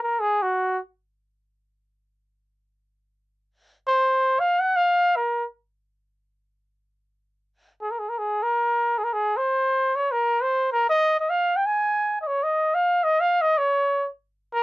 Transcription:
0.03 A#4
0.20 G#4
0.42 F#4
3.86 C5
4.40 F5
4.60 F#5
4.76 F5
5.16 A#4
7.82 G#4
7.91 A#4
7.99 G#4
8.09 A#4
8.18 G#4
8.42 A#4
8.98 G#4
9.04 A#4
9.13 G#4
9.37 C5
9.96 C#5
10.12 A#4
10.42 C5
10.72 A#4
10.90 D#5
11.20 D#5
11.29 F5
11.56 G5
11.66 G#5
12.21 D#5
12.27 C#5
12.43 D#5
12.74 F5
13.03 D#5
13.20 F5
13.41 D#5
13.58 C#5
14.54 A#4

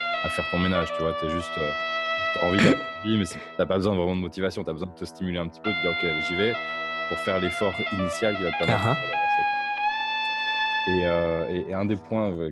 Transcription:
Already playing: E2 F5
0.13 E5
0.75 D5
0.81 E5
0.89 D5
1.40 E5
3.31 E2
5.65 F5
6.55 E5
7.44 F5
7.61 E5
7.75 F5
7.86 E5
7.99 D5
8.12 E5
8.22 F5
8.35 E5
8.47 F5
8.53 G#5
8.60 F5
8.70 E5
9.13 G#5
9.75 E2 G#5
9.90 A5

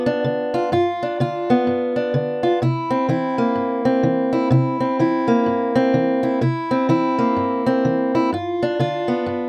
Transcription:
Already playing: G2 B3 F4
0.06 D4
0.24 D3
0.54 F4
0.72 G2 F4
1.03 D4
1.20 D3 F4
1.50 B3
1.67 G2
1.96 D4
2.14 D3
2.43 F4
2.62 C3 E4
2.90 C4
3.09 E3 E4
3.38 A#3
3.56 G2
3.85 C4
4.03 E3
4.33 E4
4.50 C3 E4
4.80 C4
4.99 E3 E4
5.28 A#3
5.46 G2
5.75 C4
5.94 E3
6.23 E4
6.41 C3 E4
6.71 C4
6.89 E3 E4
7.18 A#3
7.36 G2
7.66 C4
7.85 E3
8.15 E4
8.33 G2 F4
8.63 D4
8.79 D3 F4
9.08 B3
9.26 G2

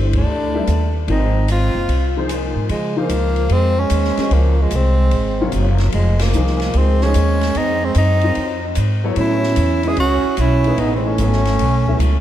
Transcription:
Already playing: G1 E3 A3 D4 G4 C5
0.13 A3, kick, ride
0.18 D4
0.26 D2
0.54 G3 C4 F4 B4 E5
0.67 D#2, hi-hat pedal, ride
1.08 G#1 F3 A#3 C4 D#4 G#4 C5, ride
1.48 C4 F4, hi-hat pedal, ride
1.75 F#1
1.88 C2, ride
2.17 F3 A#3 D#4 G#4 C5
2.29 hi-hat pedal, ride
2.56 G#2
2.69 C#3 F3 G#3, ride
2.96 F3 A#3 D#4 G#4 C5
3.09 C#2, hi-hat pedal, ride
3.36 ride
3.50 F2 G#3 C4, ride
3.77 G#3 C#4
3.90 D#2, hi-hat pedal, ride
4.04 snare
4.17 G#3 C#4 F#4 C5 D#5, muted upright bass stroke, snare, ride
4.31 C#2 F3 A#3, ride
4.60 F3 G#3
4.71 C2 G#3, hi-hat pedal, ride
4.75 C4
5.11 G#1, ride
5.41 C3 F#3 F4 A#4 C#5
5.52 F#1, hi-hat pedal, ride
5.78 snare, ride
5.92 F1 F3 G#3, ride
6.19 F3 A#3, snare, ride
6.33 C2 F3 A#3 D#4 G#4 C5, hi-hat pedal
6.47 snare
6.60 snare, ride
6.74 C#2 G#3 C4, ride
7.01 F3 G#3 A#3 C#4 D#4 G#4 C5, snare
7.14 D#2, hi-hat pedal, ride
7.41 snare, ride
7.55 F2 C4 D#4, ride
7.84 G#3 C4
7.95 F#2 C4 D#4, hi-hat pedal, ride
8.21 F#3 C4 F4 A#4 C#5, ride
8.35 F2, ride
8.75 G#2, hi-hat pedal, ride
9.04 F#3 B3 E4 A4 C#5
9.16 A2 C#4, ride
9.20 E4
9.43 snare
9.56 E2, hi-hat pedal, ride
9.83 G#3 C#4 E4 F#4 B4 D#5, ride
9.88 G#4
9.97 C#2 C#4 F#4, ride
10.24 muted upright bass stroke
10.37 B1 C#4 E4, hi-hat pedal, ride
10.64 E3 A3 D#4 G#4 B4, ride
10.77 A1 B3 D#4, ride
10.96 G#3 C4
11.07 A3 C#4
11.18 G#1 F#3 B3 E4 A4 C#5, hi-hat pedal, ride
11.33 snare
11.45 snare, ride
11.59 B1, ride
11.87 F#3 B3 E4 A4 E5, kick
11.99 C#2, hi-hat pedal, ride

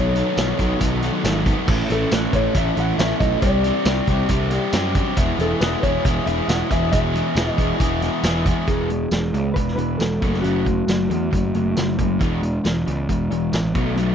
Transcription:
Already playing: B1 B2 D#3 F#3 B3 D#4 A4 C#5
0.15 B2 D#3 F#3 B3 D#4 A4, closed hi-hat
0.36 B1 B2 D#3 F#3 B3 D#4 A4, snare, closed hi-hat, tambourine
0.58 B1 B2 D#3 F#3 B3 D#4 A4, kick, closed hi-hat
0.80 B1 B2 D#3 F#3 B3 D#4 A4, kick, closed hi-hat
1.01 B2 D#3 F#3 B3 D#4 A4, closed hi-hat
1.22 G#1 B2 D#3 F#3 B3 D#4 A4, snare, closed hi-hat, tambourine
1.45 B2 D#3 F#3 B3 D#4 A4, kick, closed hi-hat
1.67 A1 A2 E3 A3 C#4 E4 A4, kick, crash
1.89 A1 A2 E3 A3 C#4 E4 A4, closed hi-hat
2.12 A1 A2 E3 A3 C#4 E4 A4 B4, snare, closed hi-hat, tambourine
2.33 A1 A2 E3 A3 C#4 E4 A4 C#5, kick, closed hi-hat
2.54 A1 A2 E3 A3 C#4 E4 A4 E5, kick, closed hi-hat
2.76 A1 A2 E3 A3 C#4 E4 A4 F#5, closed hi-hat
2.98 A1 A2 E3 A3 C#4 E4 A4 E5, snare, closed hi-hat, tambourine
3.19 B1 A2 E3 A3 C#4 E4 A4 D#5, kick, closed hi-hat
3.42 C2 C3 G3 C4 D4 G4 D5, kick, closed hi-hat
3.64 C3 G3 C4 D4 G4, closed hi-hat
3.85 C2 C3 G3 C4 D4 G4, snare, closed hi-hat, tambourine
4.07 C2 C3 G3 C4 D4 G4, kick, closed hi-hat
4.29 C2 C3 G3 C4 D4 G4, kick, closed hi-hat
4.51 C3 G3 C4 D4 G4, closed hi-hat
4.73 F#2 C3 G3 C4 D4 G4, snare, closed hi-hat, tambourine
4.95 C3 G3 C4 D4 G4, kick, closed hi-hat
5.17 E1 E3 G#3 B3 E4 G#4, kick, closed hi-hat
5.38 E1 E3 G#3 B3 E4 G#4 A4, closed hi-hat
5.61 E1 E3 G#3 B3 E4 G#4 B4, snare, closed hi-hat, tambourine
5.83 E1 E3 G#3 B3 E4 G#4 C#5, kick, closed hi-hat
6.05 E1 E3 G#3 B3 E4 G#4 E5, kick, closed hi-hat
6.26 E1 E3 G#3 B3 E4 G#4 E5, closed hi-hat
6.48 E1 E3 G#3 B3 E4 G#4 F#5, snare, closed hi-hat, tambourine
6.70 E1 E3 G#3 B3 E4 G#4 E5, kick, closed hi-hat
6.92 E1 E3 G#3 B3 E4 G#4 E5, kick, closed hi-hat
7.14 E3 G#3 B3 E4 G#4, closed hi-hat
7.35 E1 E3 G#3 B3 E4 G#4, snare, closed hi-hat, tambourine
7.49 D#5
7.58 E1 E3 G#3 B3 E4 G#4, kick, closed hi-hat
7.79 E1 E3 G#3 B3 E4 G#4, kick, closed hi-hat
8.02 E3 G#3 B3 E4 G#4, closed hi-hat
8.23 E1 E3 G#3 B3 E4 G#4, snare, closed hi-hat, tambourine
8.46 E3 G#3 B3 E4 G#4, kick, closed hi-hat
8.67 E1 E3 G#3 B3 G#4, kick, closed hi-hat
8.90 E3 G#3, closed hi-hat
9.11 E1 E3 G#3, snare, closed hi-hat, tambourine
9.33 C#2 E3 G#3, closed hi-hat
9.54 E1 E3 G#3 B4, kick, closed hi-hat
9.68 snare
9.76 E1 E3 G#3 B4, closed hi-hat
9.98 E1 E3 G#3 A4, snare, closed hi-hat, tambourine
10.22 F#1 F#3 A3 C#4, kick, closed hi-hat
10.34 snare
10.41 F#1 F#3 A3 C#4 F#4, closed hi-hat
10.66 F#3 A3, kick, closed hi-hat
10.88 F#1 F#3 A3, snare, closed hi-hat, tambourine
11.10 E2 F#3 A3, closed hi-hat
11.31 F#1 F#3 A3, kick, closed hi-hat
11.54 F#1 F#3 A3, closed hi-hat
11.77 F#1 F#3 A3, snare, closed hi-hat, tambourine
11.99 F#1 F#3 A3, kick, closed hi-hat
12.20 E1 E3 G#3 B3, kick, closed hi-hat
12.42 E3 G#3, closed hi-hat
12.64 E1 E3 G#3, snare, closed hi-hat, tambourine
12.86 C#2 E3 G#3, closed hi-hat
13.09 E1 E3 G#3, kick, closed hi-hat
13.30 E1 E3 G#3, closed hi-hat
13.53 A1 E3 G#3, snare, closed hi-hat, tambourine
13.75 B1 B2 F#3 A3, kick, closed hi-hat
13.96 B1 B2 F#3 A3, closed hi-hat

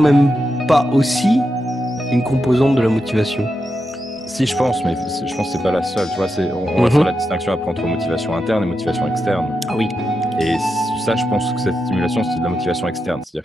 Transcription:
0.03 B2 F#3 B3 D#4 F#4 F#5
0.34 B3 D#4 F#4
0.60 D#5
1.15 D#4 F#5
1.98 B3 D#5
2.25 E2 G#3 B3 G#4
2.54 G#3 B3 G#4 E5
2.81 B4
3.09 D#5
3.29 D#5
3.36 B3 E5
4.19 G#3
4.47 F#2 A3 C#4 G#4 F#5
4.74 C#4
5.32 G#5
5.56 F#2 B3 C#4 F#4 F#5
5.84 B3
5.97 C#4
6.11 G#2 D#5
6.39 F#2
6.65 E2 G#3 B3 G#4 G#5
6.93 B3 F#5
7.76 A2 B3 E4 E5
8.05 E4
8.16 D#5
8.33 B4
8.87 B2 A3 D#4 F#4 F#5
9.16 D#4
9.42 C#3
9.70 B2 G#5
9.96 A2 G#3 C#4 F#4 F#5
10.25 B3
10.41 C#4
10.54 A5
11.08 B2 B3 D#4 F#4 F#5
11.38 D#4
11.93 G#5
12.19 D#3 F#5
12.48 B3 D#4 F#4

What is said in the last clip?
même pas aussi une composante de la motivation? Si, je pense, mais je pense que c'est pas la seule. Tu vois, c'est, on, va faire mhm. la distinction après entre motivation interne et motivation externe. Ah oui. Et ça, je pense que cette stimulation, c'est de la motivation externe. C'est-à-dire